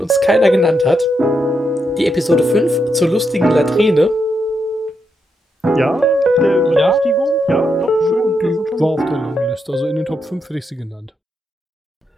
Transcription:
0.10 C#5
0.34 C5
0.48 B4
1.19 C#3 B3 D#4 E4 G#4
2.30 B2 C#4 D#4 F#4 A4 B4
3.41 B2 C#4 D#4 F#4 A4
3.76 G#4 A4
5.64 E3 B3 C#4 F#4 G#4
6.02 C#5
6.26 B4
6.37 E3 B3 C#4 F#4 B4
6.76 C#5
7.48 E3 B3 C#4 F#4 G#4
7.88 A4
8.97 D#3 C#4 F4 F#4 A4
9.37 C#5
9.73 C5
10.09 G#2 C4 D#4 F#4 A4

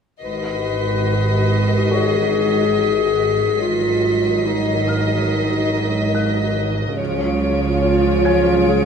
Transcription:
0.21 G#1 G#2 D#3 F#4 B4 D#5 B6 C7
1.91 G#4 C#5 C#6
3.61 G#1 G#2 D#3 F#3 F4 D#5
4.46 D#4
4.88 F6
6.15 F#6
6.97 C#2 C#3 F3 F4 C#5 D7
7.84 F4
8.25 G#5 G#6
8.69 G#4

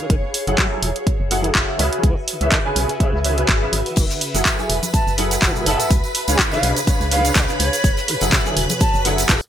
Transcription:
Already playing: G#4 C#5
0.10 F#1 F#4, kick, closed hi-hat
0.34 open hi-hat
0.47 F#1 F#3 E4 G#4 A4 F#5, closed hi-hat
0.53 B4
0.58 kick, clap, closed hi-hat
0.72 F#3 E4 G#4 A4 G#5
0.82 E1, open hi-hat
0.87 E5
0.96 closed hi-hat
1.07 kick, closed hi-hat
1.20 F#1
1.31 F#3 E4 G#4 A4 F#5, open hi-hat
1.44 closed hi-hat
1.55 F#1 C#3 E4 G#4 A4 F#5, kick, clap, closed hi-hat
1.79 C#2 C#3 C#4 G#4 B4 E5, open hi-hat
1.93 closed hi-hat
2.03 C#2, kick, closed hi-hat
2.28 open hi-hat
2.41 C#2 C#3 C#4 G#4 B4 E5, closed hi-hat
2.52 kick, clap, closed hi-hat
2.65 C#3 C#4 G#4 B4 G#5
2.76 B1, open hi-hat
2.89 closed hi-hat
3.00 C#3 C#4 G#4 B4 E5, kick, closed hi-hat
3.13 C#2
3.24 C#3 C#4 G#4 B4 E5, open hi-hat
3.38 C#3 C#4 G#4 B4 E5, closed hi-hat
3.49 G#1, kick, clap, closed hi-hat
3.62 C#3 C#4 G#4 B4 E5
3.73 G#1, open hi-hat
3.86 open hi-hat
3.96 F#1 B4 B5, kick, closed hi-hat, crash, tambourine, shaker
4.10 snare, tambourine, shaker
4.21 closed hi-hat, open hi-hat
4.34 F#1 F#3 E4 G#4 A4 F#5, closed hi-hat, tambourine, shaker
4.45 kick, snare, clap, closed hi-hat, tambourine, shaker
4.59 F#3 E4 G#4 A4 G#5, closed hi-hat, tambourine, shaker
4.70 E1, closed hi-hat, open hi-hat
4.83 closed hi-hat, tambourine, high conga, shaker
4.94 A5, kick, closed hi-hat, tambourine, shaker
5.07 F#1, tambourine, shaker
5.17 F#3 E4 G#4 A4 F#5, snare, closed hi-hat, open hi-hat
5.31 snare, closed hi-hat, tambourine, shaker
5.42 F#1 F#3 E4 G#4 A4 F#5, kick, snare, clap, closed hi-hat, tambourine, shaker
5.55 tambourine, shaker
5.66 F#1 E4 G#4 A4 F#5 A5, closed hi-hat, open hi-hat
5.80 closed hi-hat, tambourine, shaker
5.90 C#2 G#4, kick, closed hi-hat, tambourine, shaker
6.04 tambourine, shaker
6.15 closed hi-hat, open hi-hat
6.28 C#2 C#3 D4 B4 C#5 F5, closed hi-hat, tambourine, shaker
6.39 C#5, kick, snare, clap, closed hi-hat, shaker
6.51 C#3 D4 B4 C#5 F5 B5, snare, tambourine, shaker
6.63 B1, closed hi-hat, open hi-hat
6.76 closed hi-hat, tambourine, shaker
6.87 C#3 D4 B4 C#5 F5, kick, closed hi-hat, tambourine, shaker
7.01 C#2, tambourine, shaker
7.11 C#3 D4 B4 C#5 F5, snare, closed hi-hat, open hi-hat
7.25 C#3 D4 B4 C#5 F5, closed hi-hat, tambourine, shaker
7.35 C#2, kick, snare, clap, closed hi-hat, tambourine, shaker
7.48 C#3 D4 B4 C#5 F5, tambourine, shaker
7.60 C#2 C#5, snare, closed hi-hat, open hi-hat
7.73 closed hi-hat, tambourine, shaker
7.84 F#1 F#4, kick, closed hi-hat, tambourine, shaker
7.97 snare, tambourine, shaker
8.08 closed hi-hat, open hi-hat
8.21 F#1 F#3 E4 G#4 A4 B4 F#5, closed hi-hat, tambourine, shaker
8.31 kick, snare, clap, closed hi-hat, tambourine, shaker
8.46 F#3 E4 G#4 A4 G#5, closed hi-hat, tambourine, shaker
8.57 E1, closed hi-hat, open hi-hat
8.61 E5
8.70 closed hi-hat, tambourine, high conga, shaker
8.80 A5, kick, closed hi-hat, tambourine, shaker
8.94 F#1, tambourine, shaker
9.05 F#3 E4 G#4 A4 F#5, snare, closed hi-hat, open hi-hat
9.18 snare, closed hi-hat, tambourine, shaker
9.29 F#1 C#3 E4 G#4 A4 F#5, kick, snare, clap, closed hi-hat, tambourine, shaker

